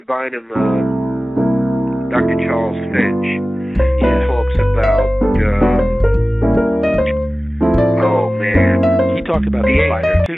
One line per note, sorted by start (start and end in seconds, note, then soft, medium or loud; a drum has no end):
0.55 1.35 C2 soft
0.55 1.35 C3 soft
0.55 1.37 A3 soft
0.60 1.37 E4 medium
1.36 2.16 C2 soft
1.36 2.15 C3 soft
1.36 2.17 A#3 soft
1.36 2.17 E4 medium
2.15 2.95 F2 soft
2.15 2.96 C3 soft
2.15 2.97 A3 soft
2.19 2.98 E4 medium
2.91 3.73 G2 soft
2.95 3.75 D3 soft
2.95 3.77 B3 soft
3.03 3.79 F4 soft
3.75 4.51 C2 medium
3.79 4.02 C5 medium
4.01 4.14 G3 soft
4.01 4.14 B3 soft
4.01 4.15 D4 soft
4.01 4.15 E4 medium
4.01 4.53 B4 medium
4.55 5.31 G1 medium
4.59 4.82 B4 medium
4.83 4.96 E5 medium
4.98 5.22 C5 medium
5.21 5.34 G3 medium
5.21 5.34 B3 soft
5.21 5.35 D4 soft
5.21 5.35 A4 medium
5.34 5.96 E1 medium
5.61 5.74 G3 medium
5.61 5.74 B3 medium
5.61 5.75 D4 medium
5.61 5.75 F#4 medium
5.79 6.02 C5 medium
6.00 6.13 G1 medium
6.00 6.53 A#4 medium
6.14 6.52 A1 medium
6.41 6.93 G3 medium
6.41 6.93 A#3 soft
6.41 6.93 C#4 soft
6.41 6.93 E4 medium
6.54 6.92 D#2 medium
6.54 6.81 A#4 medium
6.83 6.96 D#5 medium
6.94 7.70 D2 medium
6.98 7.21 C5 medium
7.61 8.12 F3 medium
7.61 8.12 A3 medium
7.61 8.13 C4 medium
7.61 8.13 E4 medium
7.74 8.50 A2 medium
7.78 8.01 D5 medium
8.02 8.52 C5 medium
8.54 9.16 F#2 medium
8.54 9.15 A#3 medium
8.54 9.15 C4 soft
8.54 9.15 C#4 soft
8.54 9.16 E4 medium
8.54 8.81 C5 medium
8.83 8.96 E5 medium
8.99 9.13 C5 medium
9.20 muted upright bass stroke soft
9.34 9.71 C#2 medium
9.63 9.76 C5 medium
9.74 10.11 E2 medium
9.78 10.01 C#5 medium
10.03 10.16 D#5 medium
10.14 10.26 F2 medium
10.19 10.26 D5 medium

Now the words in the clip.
Dr. Bynum, um, Dr. Charles Finch Yeah. talks about. Um, oh man, He talked about the, age- spider too.